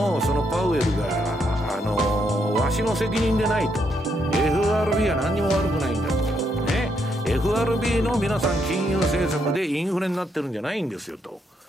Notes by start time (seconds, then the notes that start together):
Already playing: A2 E3 A3 C4 E4 B4 B5
0.21 A1 A4 A5, kick, open hi-hat
0.52 A1, open hi-hat
0.81 A1, kick, snare, clap, open hi-hat
0.96 floor tom
1.09 A1 F4 F5, open hi-hat
1.25 open hi-hat
1.40 A1, kick, open hi-hat
1.55 snare
1.70 open hi-hat
1.84 A1
1.98 A1 E3 A3 C4 C5 C6, kick, snare, clap, open hi-hat
2.29 A2, open hi-hat
2.55 A1 B4 B5, kick, open hi-hat
2.87 A1, open hi-hat
3.16 A1, kick, snare, clap, open hi-hat
3.31 floor tom
3.44 A1 A4 A5, open hi-hat
3.60 open hi-hat
3.75 E1 E3 D4 G4, kick, open hi-hat
3.90 snare
4.04 D3 G3 B3, open hi-hat
4.19 E1
4.33 E1 G4 G5, kick, snare, clap, open hi-hat
4.63 E2, clap, open hi-hat
4.92 E1 D3 G3 B3 E4 E5, kick, open hi-hat
5.22 E1, open hi-hat
5.50 E1 D4 D5, kick, snare, clap, open hi-hat
5.65 floor tom
5.80 E1, open hi-hat
5.95 open hi-hat
6.08 A1 A3 C4 C5, kick, open hi-hat
6.25 snare
6.37 C3 G3 B4, open hi-hat
6.54 A1
6.68 A1, kick, snare, clap, open hi-hat
6.98 A2, open hi-hat
7.12 open hi-hat
7.26 A1, kick, open hi-hat
7.55 A1 C3 G3 B3, open hi-hat
7.85 A1, kick, snare, clap, open hi-hat
8.00 high tom
8.14 A1, mid tom, open hi-hat
8.29 floor tom, open hi-hat
8.42 D2 D3 C4 F4 A4 D5, kick, open hi-hat, crash
8.58 snare
8.73 open hi-hat
8.88 D2
9.01 D2 C4 F4 A4 D5, kick, snare, clap, open hi-hat
9.31 D3, clap, open hi-hat
9.45 C4 F4 A4 D5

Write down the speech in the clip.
そのパウエルが、あのわしの責任でないと。うん、FRB は何にも悪くないんだと。ね。FRB の皆さん金融政策でインフレになってるんじゃないんですよと。